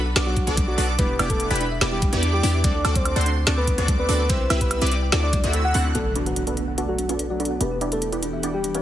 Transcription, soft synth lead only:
0.26 0.49 F#4 loud
0.68 0.85 F#4 loud
0.98 1.16 B4 loud
1.30 1.47 A4 loud
1.92 2.15 G4 loud
2.33 2.51 G4 loud
2.64 2.97 D5 loud
2.96 3.13 C5 loud
3.58 3.81 B4 loud
3.99 4.31 B4 loud
4.30 4.47 C5 loud
4.61 4.78 B4 loud
5.23 5.46 D5 loud
5.64 5.82 F#5 loud
5.95 6.13 A4 medium
6.26 6.44 F#4 medium
6.88 7.12 F#4 loud
7.30 7.62 F#4 medium
7.61 7.78 B4 medium
7.92 8.09 A4 medium
8.54 8.77 G4 medium

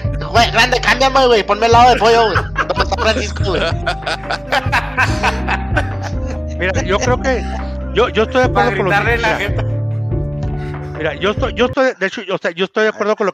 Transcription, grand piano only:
0.04 0.34 D4 medium
0.04 0.34 D5 loud
0.36 0.46 F#4 medium
0.36 0.46 F#5 medium
0.46 0.66 G4 medium
0.46 0.66 G5 medium
0.68 0.87 G4 medium
0.68 0.87 G5 medium
0.88 1.08 D4 medium
0.88 1.08 D5 loud
1.10 1.29 C4 medium
1.10 1.29 C5 medium
1.30 1.50 D4 medium
1.30 1.50 D5 medium
1.51 1.71 C4 medium
1.51 1.71 C5 medium
1.72 2.02 D#4 medium
1.72 2.02 D#5 loud
2.04 2.14 G4 medium
2.04 2.13 G5 medium
2.14 2.34 G#4 medium
2.14 2.33 G#5 medium
2.35 2.55 G#4 medium
2.35 2.55 G#5 medium
2.56 2.76 D#4 medium
2.56 2.76 D#5 medium
2.77 2.97 D4 medium
2.77 2.97 D5 medium
2.98 3.38 D#4 medium
2.98 3.37 D#5 medium
3.40 3.70 D#4 medium
3.40 3.70 D#5 loud
3.72 3.82 F4 medium
3.72 3.81 F5 medium
3.82 4.02 G4 medium
3.82 4.01 G5 loud
4.03 4.23 G4 medium
4.03 4.22 G5 medium
4.23 4.44 D4 medium
4.23 4.43 D5 medium
4.45 4.65 C4 medium
4.45 4.65 C5 medium
4.67 4.86 D4 medium
4.67 4.86 D5 medium
4.87 5.07 C4 medium
4.87 5.06 C5 medium
5.08 5.38 D#4 medium
5.08 5.38 D#5 loud
5.39 5.50 F#4 medium
5.39 5.49 F#5 medium
5.49 5.70 G4 medium
5.49 5.69 G5 medium
5.71 5.91 G4 medium
5.71 5.90 G5 medium
5.91 6.11 D4 medium
5.91 6.11 D5 medium
6.13 6.33 C4 medium
6.13 6.33 C5 medium
6.33 6.73 D#4 medium
6.33 6.73 D#5 medium
6.76 7.06 D#4 medium
6.76 7.05 D#5 medium
7.07 7.17 F#4 medium
7.07 7.17 F#5 medium
7.18 7.38 G4 medium
7.18 7.37 G5 medium
7.38 7.59 G4 medium
7.38 7.58 G5 medium
7.60 7.80 D4 medium
7.60 7.79 D5 medium
7.81 8.01 C4 medium
7.81 8.00 C5 medium
8.02 8.22 D4 medium
8.02 8.21 D5 medium
8.23 8.43 C4 medium
8.23 8.42 C5 medium
8.44 8.74 D4 medium
8.44 8.73 D5 loud
8.75 8.85 F#4 medium
8.75 8.84 F#5 medium
8.85 9.05 F#4 medium
8.85 9.05 F#5 medium
9.07 9.27 F#4 medium
9.07 9.26 F#5 medium
9.28 9.48 D4 medium
9.28 9.47 D5 medium
9.49 9.69 C4 medium
9.49 9.68 C5 medium
9.70 10.10 D4 medium
9.70 10.09 D5 medium
10.11 10.41 D4 medium
10.11 10.41 D5 medium
10.43 10.53 F#4 medium
10.43 10.52 F#5 medium
10.53 10.73 F#4 medium
10.53 10.73 F#5 loud
10.74 10.94 F#4 medium
10.74 10.94 F#5 medium
10.95 11.15 D4 medium
10.95 11.15 D5 medium
11.16 11.36 C4 medium
11.16 11.36 C5 medium
11.38 11.57 D4 medium
11.38 11.57 D5 medium
11.58 11.73 C4 medium
11.58 11.73 C5 medium

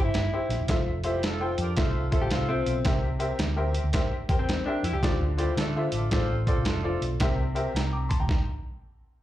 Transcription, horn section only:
1.05 1.20 G3 medium
1.05 1.20 C4 medium
1.05 1.20 E4 medium
1.05 1.20 G4 medium
1.23 1.52 A3 medium
1.23 1.52 F4 medium
1.23 1.52 A4 medium
1.59 1.74 D4 medium
1.59 1.74 G4 medium
1.59 1.75 A#4 medium
1.59 1.74 D5 medium
1.78 2.06 C4 medium
1.78 2.06 F4 medium
1.78 2.07 A4 medium
1.78 2.06 C5 medium
2.12 2.28 A3 medium
2.12 2.28 F4 medium
2.12 2.28 A4 medium
2.31 2.74 C4 medium
2.31 2.74 F4 medium
2.31 2.73 A4 medium
2.31 2.74 C5 medium
5.38 5.54 G3 medium
5.38 5.54 C4 medium
5.38 5.53 E4 medium
5.38 5.54 G4 medium
5.57 5.86 A3 medium
5.57 5.86 D4 medium
5.57 5.86 F4 medium
5.57 5.86 A4 loud
5.93 6.08 D4 medium
5.93 6.08 F4 medium
5.93 6.08 A4 medium
5.93 6.08 D5 medium
6.11 6.39 C4 medium
6.11 6.40 F4 medium
6.11 6.40 A4 medium
6.11 6.39 C5 medium
6.46 6.61 C4 medium
6.46 6.62 F4 medium
6.46 6.62 A4 medium
6.46 6.61 C5 medium
6.67 7.08 A3 medium
6.67 7.08 D4 medium
6.67 7.08 F4 medium
6.67 7.08 A4 medium

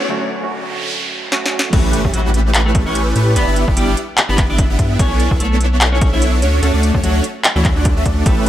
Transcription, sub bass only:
1.73 2.02 A1 loud
2.05 2.12 A1 loud
2.14 2.84 A1 loud
2.86 3.14 A1 loud
3.16 3.38 A2 loud
3.36 3.45 G1 loud
3.47 3.66 G1 medium
3.68 3.75 G1 medium
3.77 3.95 G1 loud
4.29 4.47 G1 loud
4.49 4.68 G1 loud
4.70 4.77 G1 loud
4.79 4.98 G2 loud
4.99 5.29 B1 loud
5.31 5.38 B1 loud
5.40 6.10 B1 loud
6.13 6.44 B1 loud
6.42 6.61 D2 loud
6.63 6.72 D2 loud
6.74 6.92 D2 medium
6.94 7.02 D2 medium
7.03 7.22 D2 loud
7.56 7.74 D2 loud
7.76 7.94 D2 loud
7.96 8.04 D2 loud
8.06 8.24 D2 medium
8.26 8.49 A1 loud

